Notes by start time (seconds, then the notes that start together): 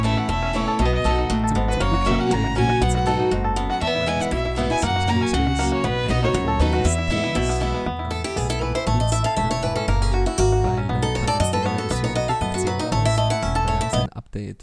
Already playing: A1 A2 C#4 E4
0.03 E3 A3 C#4 E4 E5
0.17 E4 F#5
0.28 E1 E2 A3 E5
0.42 C#4
0.53 E3 A3 C#4 E4 C#5
0.68 A4
0.79 B1 B2 A3 D#5
0.85 B3
0.93 F#4 D#5
1.04 B1 F#3 B3 D#4 F#4 A4
1.18 D#4
1.30 A1 A2 F#4
1.44 A4
1.55 G#1 G#2 B3
1.68 F#4 B4
1.80 F#1 F#2 A#3 C#5
1.94 F#4
2.05 F#3 A#3 C#4 F#4 E5
2.19 C#4 F#5
2.31 G#1 C#3 F#4 A#5
2.44 F#4
2.55 A#1 F#3 A#3 C#4 F#4 G#5
2.69 F#4
2.81 B1 B2 B3 F#5
2.95 F#4 F#5
3.06 F#3 B3 D#4 F#4 A4
3.20 D#4
3.31 F#1 G#2 F#4
3.44 A4
3.56 F#2 B3
3.70 F#4 F#5
3.81 E2 A3 E5
3.87 B3
3.95 E4
4.06 E3 G#3 B3 E4 G#5
4.20 E4 F#5
4.31 B1 B2 E4 E5
4.45 E4
4.56 E3 G#3 B3 E4
4.70 B3 E4 G#5
4.82 F#2 A#3 F#5
4.96 F#4
5.07 F#3 A#3 C#4 F#4 A#5
5.21 C#4 G#5
5.33 C#2 C#3 F#4 F#5
5.47 F#4
5.58 F#3 A#3 C#4 F#4
5.72 F#4 C#5
5.84 B1 B2 B3 B4
6.08 B1 F#3 B3 D#4 F#4 D#5
6.23 D#4 C#5
6.34 C#2 F#2 F#4
6.48 A4
6.59 D#2 F#3 B3 D#4 F#4 B4
6.72 D#4 F#4
6.84 E2 E4 E5
6.98 E4
7.10 E3 G#3 B3 E4
7.24 E4
7.35 B1 B2 E4
7.49 B3
7.60 E3 G#3 B3 E4
7.74 B3
7.86 E2 B3
7.99 E4
8.11 E4 A4
8.24 E4 G4
8.36 B1 B3 G#4
8.50 E4 A4
8.61 E3 B4
8.75 E4 C5
8.87 A1 A3 C#5
9.00 D#5
9.12 E4 E5
9.24 A4 F5
9.36 E1 A3 E5
9.51 E4 C#5
9.62 E3 B4
9.76 C#4 A4
9.88 F#1 A#3 A#4
10.02 C#4 G#4
10.14 F#4
10.26 E4 F#4
10.38 G#1 A#3 F#4
10.52 F#4
10.64 A#1 F#3
10.78 C#4
10.89 B1 B3
11.02 D#4 A4
11.15 F#4 C#5
11.27 A4 D5
11.40 F#2 F#4 D#5
11.53 A4 B4
11.65 B3 C#5
11.78 F#4 A4
11.90 B1 B3 B4
12.04 D#4 C#5
12.15 F#4 D#5
12.28 A4 E5
12.41 F#2 B3 D#5
12.54 F#4
12.67 F#3 B4
12.79 D#4 D#5
12.92 A1 A3 C#5
13.05 E4 E5
13.18 A3 D#5
13.30 E4 F#5
13.42 E1 C#4 E5
13.55 A4
13.68 A3 C#5
13.81 E4 E5
13.93 B1 B3 D#5